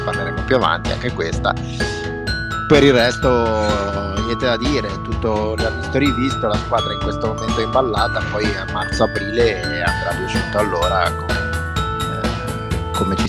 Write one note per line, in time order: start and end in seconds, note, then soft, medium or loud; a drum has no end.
0.00 0.33 B1 medium
0.00 0.36 A2 soft
0.00 1.09 E3 medium
0.00 0.35 G#3 medium
0.00 0.14 B3 soft
0.00 0.35 G#4 medium
0.00 0.12 G#6 medium
0.13 1.32 B3 medium
0.13 1.04 G#6 medium
0.13 floor tom medium
0.37 1.28 A1 medium
0.37 1.78 A2 medium
0.37 kick medium
0.37 floor tom medium
0.61 floor tom medium
0.85 kick medium
0.85 snare medium
0.85 floor tom medium
1.08 2.98 E3 medium
1.08 floor tom medium
1.32 1.77 B1 medium
1.32 2.03 B3 soft
1.32 kick medium
1.32 floor tom medium
1.57 floor tom medium
1.80 2.01 F#1 medium
1.80 2.26 A2 medium
1.80 2.24 G#4 medium
1.80 2.24 G#6 medium
1.80 kick medium
1.80 snare medium
1.80 floor tom medium
2.03 2.25 G#1 medium
2.03 2.27 B3 medium
2.03 floor tom medium
2.27 3.18 A1 medium
2.27 3.69 A2 medium
2.27 2.49 F#6 medium
2.27 kick medium
2.27 floor tom medium
2.51 3.00 E6 medium
2.51 floor tom medium
2.74 kick medium
2.74 snare medium
2.74 floor tom medium
2.98 4.14 E3 medium
2.98 3.21 F#6 medium
2.98 floor tom medium
3.22 4.13 E2 medium
3.22 3.93 C#4 soft
3.22 3.64 E6 medium
3.22 kick medium
3.22 floor tom medium
3.45 floor tom medium
3.63 3.70 F#6 medium
3.69 4.17 E2 medium
3.69 4.14 G4 medium
3.69 4.18 E6 medium
3.69 kick medium
3.69 snare medium
3.69 floor tom medium
3.93 4.15 C#4 soft
3.93 floor tom medium
4.16 5.08 A1 medium
4.16 5.59 A2 medium
4.16 4.61 C#6 medium
4.16 kick medium
4.16 floor tom medium
4.41 floor tom medium
4.65 5.09 C#6 medium
4.65 kick medium
4.65 snare medium
4.65 floor tom medium
4.88 6.04 E3 soft
4.88 floor tom medium
5.12 6.03 E2 medium
5.12 5.82 C#4 soft
5.12 kick medium
5.12 floor tom medium
5.36 floor tom medium
5.58 6.06 E2 medium
5.58 6.04 G4 medium
5.58 6.08 F#6 medium
5.58 kick medium
5.58 snare medium
5.58 floor tom medium
5.83 6.04 C#4 medium
5.83 floor tom medium
6.06 6.98 A1 medium
6.06 6.78 A2 medium
6.06 6.29 E6 medium
6.06 kick medium
6.06 floor tom medium
6.30 6.75 E6 medium
6.30 floor tom medium
6.54 kick medium
6.54 snare loud
6.54 floor tom medium
6.77 8.67 D3 medium
6.77 7.34 D6 medium
6.77 floor tom medium
7.01 7.93 A1 medium
7.01 7.72 D4 medium
7.01 kick medium
7.01 floor tom medium
7.24 floor tom medium
7.38 7.50 C#6 medium
7.48 7.96 A2 medium
7.48 7.94 F#4 medium
7.48 7.99 D6 medium
7.48 kick medium
7.48 snare medium
7.48 floor tom medium
7.73 7.94 D4 medium
7.73 floor tom medium
7.96 8.88 A1 medium
7.96 8.68 A2 medium
7.96 8.46 F#6 medium
7.96 kick medium
7.96 floor tom medium
8.20 floor tom medium
8.44 8.81 G#6 medium
8.44 kick medium
8.44 snare medium
8.44 floor tom medium
8.68 9.87 D3 soft
8.68 floor tom medium
8.82 8.92 A6 medium
8.92 9.83 A1 medium
8.92 9.62 D4 soft
8.92 9.60 A6 medium
8.92 kick medium
8.92 floor tom medium
9.15 9.64 G#6 medium
9.15 floor tom medium
9.39 11.76 A2 soft
9.39 9.84 F#4 medium
9.39 kick medium
9.39 snare medium
9.39 floor tom medium
9.63 9.84 D4 soft
9.63 9.88 F#6 medium
9.63 floor tom medium
9.85 10.09 A1 medium
9.85 10.10 A2 medium
9.85 10.10 E3 medium
9.85 10.10 B3 medium
9.85 10.10 C#4 medium
9.85 10.09 E4 medium
9.85 10.33 A4 medium
9.85 10.34 A6 loud
9.85 kick loud
9.85 floor tom loud
9.85 crash medium
9.85 shaker medium
10.10 10.78 A1 medium
10.10 10.33 B3 soft
10.10 10.34 C#4 soft
10.10 10.34 E4 medium
10.10 floor tom medium
10.10 shaker medium
10.23 shaker soft
10.34 10.58 A2 medium
10.34 10.58 E3 medium
10.34 10.58 B3 medium
10.34 10.57 C#4 medium
10.34 10.56 E4 medium
10.34 10.57 B4 medium
10.34 10.84 A6 medium
10.34 kick loud
10.34 snare loud
10.34 shaker medium
10.57 10.81 B3 soft
10.57 10.82 C#4 soft
10.57 10.81 E4 soft
10.57 10.80 A4 medium
10.57 floor tom medium
10.57 shaker medium
10.81 11.72 E2 medium
10.81 11.28 E3 medium
10.81 11.29 B3 medium
10.81 11.29 C#4 medium
10.81 11.30 E4 medium
10.81 11.28 A4 medium
10.81 11.31 E6 medium
10.81 kick medium
10.81 floor tom loud
10.81 shaker medium
11.05 floor tom medium
11.05 shaker medium
11.18 shaker soft
11.29 11.53 A2 medium
11.29 11.53 E3 medium
11.29 11.53 B3 medium
11.29 11.52 C#4 medium
11.29 11.51 E4 medium
11.29 11.52 B4 medium
11.29 11.74 F#6 medium
11.29 kick loud
11.29 snare loud
11.29 shaker medium
11.52 11.76 B3 soft
11.52 11.76 C#4 soft
11.52 11.76 E4 medium
11.52 11.76 F#4 medium
11.52 floor tom medium
11.52 shaker medium
11.76 11.99 A1 medium
11.76 12.00 A2 medium
11.76 12.00 E3 medium
11.76 12.01 B3 medium
11.76 12.01 C#4 medium
11.76 11.99 E4 medium
11.76 12.23 A4 medium
11.76 11.99 E6 medium
11.76 kick loud
11.76 floor tom loud
11.76 shaker medium
12.00 12.67 A1 medium
12.00 12.23 B3 soft
12.00 12.23 C#4 soft
12.00 12.24 E4 medium
12.00 12.67 E6 medium
12.00 floor tom medium
12.00 shaker medium
12.13 shaker soft
12.23 12.47 A2 medium
12.23 12.48 E3 medium
12.23 12.48 B3 medium
12.23 12.48 C#4 medium
12.23 12.46 E4 medium
12.23 12.47 B4 medium
12.23 kick loud
12.23 snare loud
12.23 shaker medium
12.47 12.71 B3 soft
12.47 12.72 C#4 soft
12.47 12.71 E4 soft
12.47 12.70 A4 medium
12.47 floor tom medium
12.47 shaker medium
12.71 13.26 E2 medium
12.71 13.18 E3 medium
12.71 13.19 B3 medium
12.71 13.18 C#4 medium
12.71 13.19 E4 medium
12.71 13.18 A4 medium
12.71 kick loud
12.71 floor tom loud
12.71 shaker medium
12.94 13.26 E6 medium
12.94 floor tom medium
12.94 shaker medium
13.07 shaker soft
13.18 13.26 A2 medium
13.18 13.26 E3 medium
13.18 13.26 B3 medium
13.18 13.26 C#4 medium
13.18 13.26 E4 medium
13.18 13.26 B4 medium
13.18 kick loud
13.18 snare medium
13.18 shaker medium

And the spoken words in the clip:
parleremo più avanti, anche questa. Per il resto, niente da dire, tutto già visto e rivisto. La squadra in questo momento è imballata, poi a marzo-aprile andrà a 200 all'ora come, eh, come ci